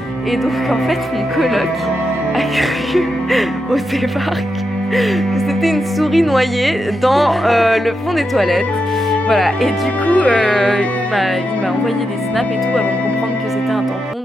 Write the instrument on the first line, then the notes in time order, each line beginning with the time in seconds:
cello
0.03 C2 C3 C4
0.46 E4
0.86 C2 E4
1.29 E3 E4
1.73 D2 F#3 C4
2.20 D3 C4
2.68 D2 E3 C4
3.18 F#3 C4
3.71 G2 G3 B3
4.24 B3
4.78 G2
5.28 B3
5.77 G2
6.27 B3
6.77 G2
7.28 E4
7.76 G2 B3 D4
8.22 B4
8.67 D4 A4
9.51 D4 E4 G4
9.94 B3 D4
10.37 B2 B3
10.82 F#4
11.25 C3 A3 C4 E4
11.70 D4
12.12 G3 A3 E4
12.55 B3
13.00 A3 C4
13.44 C4
13.87 C4 D4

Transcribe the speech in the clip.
Et donc en fait, mon coloc a cru au départ que- que c'était une souris noyée dans euh, le fond des toilettes. Voilà. Et du coup, euh, il m'a il m'a envoyé des snaps et tout avant de comprendre que c'était un tampon.